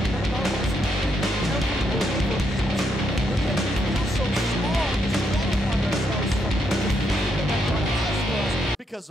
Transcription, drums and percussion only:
0.05 kick, crash
0.25 kick
0.45 snare, crash
0.64 kick
0.84 kick, crash
1.03 kick
1.23 snare, crash
1.43 snare
1.61 kick, crash
1.81 kick
2.01 snare, crash
2.20 kick
2.40 kick, crash
2.59 kick
2.78 snare, crash
3.17 kick, crash
3.37 kick
3.57 snare, crash
3.76 kick
3.96 kick, crash
4.16 kick
4.36 snare, crash
4.75 kick, crash
4.94 kick
5.14 snare, crash
5.34 kick
5.53 kick, crash
5.73 kick
5.92 snare, crash
6.32 kick, crash
6.51 kick
6.71 snare, crash
6.90 kick
7.10 kick, snare
7.49 mid tom
7.68 floor tom

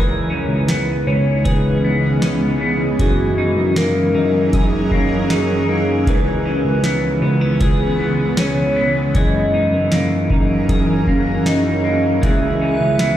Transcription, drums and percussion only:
0.68 snare, closed hi-hat
1.45 kick, closed hi-hat
2.22 snare, closed hi-hat
2.99 kick, closed hi-hat
3.76 snare, closed hi-hat
4.53 kick, closed hi-hat
4.91 kick
5.30 snare, closed hi-hat
6.07 kick, closed hi-hat
6.84 snare, closed hi-hat
7.61 kick, closed hi-hat
8.37 snare, closed hi-hat
9.15 kick, closed hi-hat
9.92 snare, closed hi-hat
10.30 kick
10.69 kick, closed hi-hat
11.07 kick
11.46 snare, closed hi-hat
12.23 kick, closed hi-hat
12.99 snare, closed hi-hat

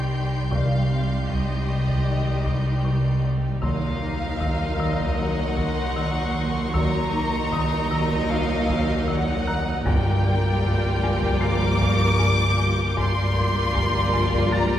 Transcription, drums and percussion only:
0.52 taiko
1.29 taiko
1.88 taiko
2.46 taiko
3.63 taiko
4.41 taiko
5.00 taiko
5.58 taiko
6.75 taiko
7.53 taiko
8.11 taiko
8.70 taiko
9.87 taiko
10.65 taiko
11.23 taiko
11.81 taiko
12.98 taiko
13.76 taiko
14.34 taiko

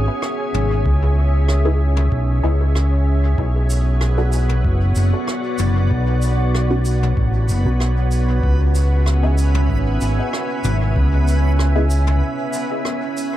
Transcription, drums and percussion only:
0.22 cross-stick
0.54 mid tom
0.86 kick
1.48 cross-stick
1.96 mid tom
2.12 kick
2.75 cross-stick
3.38 kick
3.70 shaker
4.01 cross-stick
4.32 shaker
4.49 mid tom
4.65 kick
4.95 shaker
5.27 cross-stick
5.58 mid tom, shaker
5.91 kick
6.22 shaker
6.55 cross-stick
6.85 shaker
7.03 mid tom
7.17 kick
7.49 shaker
7.80 cross-stick
8.11 shaker
8.44 kick
8.75 shaker
9.06 cross-stick
9.38 shaker
9.55 mid tom
9.70 kick
10.01 shaker
10.33 cross-stick
10.64 mid tom, shaker
10.96 kick
11.28 shaker
11.59 cross-stick
11.90 shaker
12.07 mid tom
12.53 shaker
12.85 cross-stick
13.17 shaker

